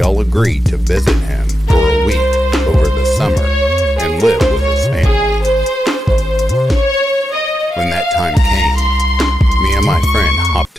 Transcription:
0.03 0.36 A#1 loud
0.03 closed hi-hat medium
0.35 0.52 A#2 loud
0.45 closed hi-hat medium
0.50 0.65 A#1 medium
0.66 0.99 A#1 loud
0.66 kick medium
0.66 closed hi-hat medium
0.87 closed hi-hat medium
0.97 1.07 C2 loud
0.97 cross-stick medium
1.08 1.68 G#1 loud
1.08 kick loud
1.08 cross-stick medium
1.08 snare loud
1.08 clap medium
1.08 closed hi-hat medium
1.49 closed hi-hat medium
1.70 2.70 C2 loud
1.70 2.09 A#4 loud
1.70 kick loud
1.70 closed hi-hat medium
2.12 2.70 C5 medium
2.12 closed hi-hat medium
2.33 closed hi-hat medium
2.53 snare loud
2.53 clap loud
2.53 closed hi-hat medium
2.74 3.17 C2 loud
2.74 3.33 C5 medium
2.74 kick loud
2.85 closed hi-hat medium
3.06 closed hi-hat medium
3.16 3.28 D#3 loud
3.16 closed hi-hat medium
3.26 3.36 C2 loud
3.37 3.69 C#2 loud
3.37 3.96 C#5 loud
3.37 closed hi-hat medium
3.68 3.85 F2 loud
3.78 closed hi-hat medium
3.84 3.98 C#2 medium
3.98 4.17 G#4 medium
3.98 closed hi-hat medium
4.20 4.38 A#4 medium
4.20 closed hi-hat medium
4.41 4.84 C#2 loud
4.41 4.59 C5 medium
4.41 kick loud
4.41 snare loud
4.41 clap loud
4.41 closed hi-hat medium
4.61 4.80 C#5 loud
4.83 4.95 C#3 loud
4.83 closed hi-hat medium
4.93 5.03 C#2 loud
5.03 5.63 G#1 loud
5.03 5.43 G#4 loud
5.03 kick loud
5.03 closed hi-hat medium
5.45 6.04 C5 loud
5.45 closed hi-hat medium
5.66 closed hi-hat medium
5.87 snare loud
5.87 clap loud
5.87 closed hi-hat medium
6.07 6.51 G#1 loud
6.07 6.66 C5 medium
6.07 kick loud
6.18 closed hi-hat medium
6.39 closed hi-hat medium
6.49 6.69 C3 loud
6.49 closed hi-hat medium
6.70 7.29 C#5 loud
6.70 kick loud
6.70 snare medium
7.33 7.72 D#5 medium
7.74 8.33 F5 medium
8.37 9.37 C2 loud
8.37 8.76 A#5 loud
8.37 kick loud
8.37 closed hi-hat medium
8.37 crash loud
8.78 9.37 C6 medium
8.78 closed hi-hat medium
9.00 closed hi-hat medium
9.20 snare loud
9.20 clap loud
9.20 closed hi-hat medium
9.41 9.84 C2 loud
9.41 10.00 C6 medium
9.41 kick loud
9.51 closed hi-hat medium
9.72 closed hi-hat medium
9.83 9.94 D#3 loud
9.83 closed hi-hat medium
9.93 10.03 C2 loud
10.03 10.36 C#2 loud
10.03 10.62 C#6 loud
10.03 closed hi-hat medium
10.35 10.52 F2 loud
10.45 closed hi-hat medium
10.50 10.65 C#2 loud

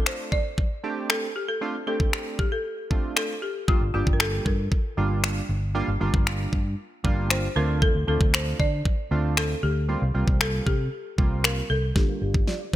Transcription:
0.00 0.38 A3 medium
0.00 0.38 C4 medium
0.00 0.38 D4 medium
0.00 0.38 F4 medium
0.06 0.33 C5 loud
0.06 finger snap loud
0.32 1.06 D5 loud
0.32 kick medium
0.58 kick medium
0.84 1.27 A3 medium
0.84 1.27 C4 medium
0.84 1.27 D4 medium
0.84 1.27 G4 medium
1.10 1.36 A4 medium
1.10 finger snap loud
1.36 1.48 G4 medium
1.48 1.86 A4 loud
1.61 1.76 A3 medium
1.61 1.76 C4 medium
1.61 1.76 D4 medium
1.61 1.76 F4 medium
1.87 2.45 A3 medium
1.87 2.45 C4 medium
1.87 2.45 D4 medium
1.87 2.45 G4 medium
1.87 2.35 A4 loud
2.00 kick medium
2.13 finger snap loud
2.39 2.52 G4 medium
2.39 kick medium
2.52 3.15 A4 medium
2.90 3.34 A3 medium
2.90 3.34 C4 medium
2.90 3.34 D4 medium
2.90 3.34 F4 medium
2.90 kick medium
3.16 3.28 A4 medium
3.16 finger snap loud
3.42 3.69 G4 medium
3.68 3.82 G3 medium
3.68 3.83 A#3 medium
3.68 3.83 D4 medium
3.68 3.80 F4 medium
3.68 3.83 F4 medium
3.68 kick loud
3.81 3.92 G1 medium
3.94 4.04 G1 medium
3.94 4.52 G3 medium
3.94 4.52 A#3 medium
3.94 4.52 D4 medium
3.94 4.14 F4 medium
3.94 4.52 G4 medium
4.07 4.39 G1 medium
4.07 kick medium
4.13 4.20 A#4 medium
4.20 4.46 A4 medium
4.20 finger snap loud
4.45 4.67 G2 medium
4.45 5.45 A#4 medium
4.45 kick medium
4.72 kick medium
4.97 5.40 G1 medium
4.97 5.41 G3 medium
4.97 5.41 A#3 medium
4.97 5.41 D4 medium
4.97 5.41 F4 medium
5.24 finger snap loud
5.49 5.81 G1 medium
5.75 5.89 G3 medium
5.75 5.89 A#3 medium
5.75 5.89 D4 medium
5.75 5.90 F4 loud
5.88 5.99 G1 medium
6.00 6.11 G1 medium
6.00 6.58 G3 medium
6.00 6.59 A#3 medium
6.00 6.59 D4 medium
6.00 6.59 F4 medium
6.14 6.45 G1 medium
6.14 kick medium
6.27 finger snap loud
6.53 6.74 G2 medium
6.53 kick medium
7.04 7.47 G1 loud
7.04 7.47 G3 medium
7.04 7.48 A#3 medium
7.04 7.48 D4 medium
7.04 7.48 F4 loud
7.04 kick medium
7.30 7.57 C5 medium
7.30 finger snap loud
7.56 7.88 D2 medium
7.56 7.97 A3 medium
7.56 7.97 C4 medium
7.56 7.97 D4 medium
7.56 7.98 F4 medium
7.56 7.83 A#4 medium
7.82 8.07 A4 medium
7.82 kick loud
7.95 8.05 D2 medium
8.07 8.18 D2 medium
8.07 8.65 A3 medium
8.07 8.65 C4 medium
8.07 8.66 D4 medium
8.07 8.66 F4 medium
8.07 8.32 A4 medium
8.21 8.52 D2 medium
8.21 kick medium
8.34 8.60 C5 medium
8.34 finger snap loud
8.60 8.81 D3 loud
8.60 9.33 D5 loud
8.60 kick medium
8.85 kick medium
9.11 9.53 D2 medium
9.11 9.54 A3 medium
9.11 9.54 C4 medium
9.11 9.55 D4 medium
9.11 9.55 F4 medium
9.37 9.64 A4 medium
9.37 finger snap loud
9.63 9.95 D2 medium
9.63 10.37 G4 medium
9.89 10.03 G3 medium
9.89 10.03 A#3 medium
9.89 10.03 C4 medium
9.89 10.03 F4 medium
10.02 10.12 C2 medium
10.14 10.25 C2 medium
10.14 10.72 G3 medium
10.14 10.72 A#3 medium
10.14 10.72 C4 medium
10.14 10.73 F4 medium
10.28 10.59 C2 medium
10.28 kick medium
10.41 10.52 A4 medium
10.41 finger snap loud
10.66 10.88 C3 loud
10.66 11.40 G4 medium
10.66 kick medium
11.18 11.60 C2 loud
11.18 11.61 G3 medium
11.18 11.61 A#3 medium
11.18 11.62 C4 medium
11.18 11.62 F4 medium
11.18 kick medium
11.44 11.71 A#4 loud
11.44 finger snap loud
11.70 11.91 C2 medium
11.70 11.97 A4 medium
11.96 12.08 D3 medium
11.96 12.53 G3 medium
11.96 12.53 A#3 medium
11.96 12.54 D4 medium
11.96 12.54 F4 medium
11.96 12.07 G4 medium
11.96 kick loud
11.96 snare soft
12.09 12.21 A#3 medium
12.22 12.43 G1 medium
12.22 12.48 G4 medium
12.34 kick medium
12.47 12.60 F4 medium
12.47 12.74 D5 loud
12.47 snare medium
12.61 12.73 D5 medium

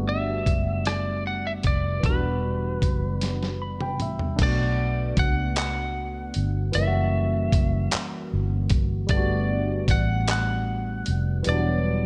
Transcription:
0.00 0.43 G1 medium
0.00 1.98 G3 medium
0.00 1.99 A3 medium
0.00 2.00 B3 medium
0.00 2.02 D4 medium
0.00 2.02 F#4 medium
0.09 0.86 E5 medium
0.46 1.61 F#1 medium
0.46 kick medium
0.46 closed hi-hat medium
0.85 1.23 D5 medium
0.85 cross-stick medium
0.85 closed hi-hat medium
1.27 1.46 F#5 medium
1.47 1.52 E5 medium
1.63 2.00 F1 medium
1.63 2.06 D5 medium
1.63 kick medium
1.63 closed hi-hat soft
2.00 4.33 E3 soft
2.00 2.10 F#3 soft
2.00 kick loud
2.00 closed hi-hat medium
2.04 2.78 E1 medium
2.04 4.36 B3 soft
2.04 4.35 D4 soft
2.04 3.97 B4 medium
2.09 4.38 G3 soft
2.09 4.38 F#4 medium
2.82 4.01 F#1 medium
2.82 kick medium
2.82 closed hi-hat medium
3.21 snare soft
3.21 closed hi-hat medium
3.43 snare soft
3.62 3.79 B5 medium
3.81 3.99 G5 medium
3.81 mid tom medium
4.00 4.36 C2 medium
4.00 4.37 E5 medium
4.00 closed hi-hat soft
4.00 mid tom medium
4.19 floor tom medium
4.36 5.14 B1 medium
4.36 6.70 A3 medium
4.36 6.69 D4 medium
4.36 kick medium
4.36 closed hi-hat medium
4.36 crash medium
4.41 6.71 B3 soft
4.41 5.15 D5 medium
4.46 6.74 F#4 medium
5.17 6.31 C#2 medium
5.17 5.55 F#5 medium
5.17 kick medium
5.17 closed hi-hat medium
5.56 6.71 F#5 loud
5.56 clap loud
5.56 closed hi-hat medium
6.34 6.71 G1 medium
6.34 closed hi-hat medium
6.72 7.49 F#1 loud
6.72 9.04 E3 medium
6.72 9.06 G3 soft
6.72 8.28 E5 medium
6.72 closed hi-hat medium
6.76 9.07 A#3 medium
6.76 9.08 C#4 soft
6.82 6.84 E4 medium
6.87 9.12 F#4 medium
7.52 7.88 F#1 medium
7.52 kick medium
7.52 closed hi-hat medium
7.91 muted fingered electric bass stroke soft
7.91 clap loud
7.91 closed hi-hat medium
8.33 9.07 G1 medium
8.70 kick medium
8.70 closed hi-hat medium
9.07 9.84 G1 loud
9.07 11.40 G3 medium
9.07 11.41 A3 medium
9.07 9.85 D5 loud
9.07 kick loud
9.07 closed hi-hat medium
9.12 11.42 B3 medium
9.12 11.43 D4 medium
9.17 11.45 F#4 medium
9.88 11.02 A1 medium
9.88 10.30 F#5 loud
9.88 kick medium
9.88 closed hi-hat medium
10.28 11.50 F#5 loud
10.28 clap loud
10.28 closed hi-hat medium
11.06 11.42 F1 medium
11.06 closed hi-hat medium
11.43 12.06 E3 medium
11.43 12.06 G3 soft
11.43 closed hi-hat medium
11.47 12.06 E1 medium
11.47 12.06 B3 medium
11.47 12.06 D4 medium
11.47 12.06 D5 medium
11.52 12.06 F#3 medium

